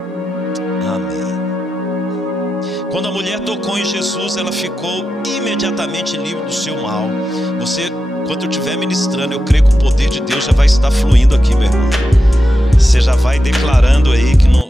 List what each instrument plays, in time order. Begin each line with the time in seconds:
Already playing: analog synth pad F#3 B3 D#4 A#4 C#5
1.45 analog synth pad B3 G#4
3.06 analog synth pad G#3 F#4 A#4
4.67 analog synth pad G#3 C#4 F4 A#4 C#5
6.28 analog synth pad F#3 B3 D#4
7.89 analog synth pad F#3 D#4 G#4
9.50 808-style bass G#1, analog synth pad G#3 F#4 A#4, kick, closed hi-hat
9.71 closed hi-hat
9.91 closed hi-hat
10.11 closed hi-hat
10.31 clap, closed hi-hat
10.51 808-style bass G#1, kick, closed hi-hat
10.72 closed hi-hat
11.12 808-style bass A#1, analog synth pad C#4 F4, kick, closed hi-hat
11.32 closed hi-hat
11.52 closed hi-hat
11.72 closed hi-hat
11.92 clap, closed hi-hat
12.12 808-style bass A#1, kick, closed hi-hat
12.33 closed hi-hat
12.73 808-style bass B1, analog synth pad F#3 B3 D#4, kick, closed hi-hat
12.93 closed hi-hat
13.13 closed hi-hat
13.33 closed hi-hat
13.53 clap, closed hi-hat
13.73 808-style bass B1, kick, closed hi-hat
13.94 closed hi-hat
14.34 808-style bass C#2, analog synth pad G#4 C#5, kick, closed hi-hat
14.54 closed hi-hat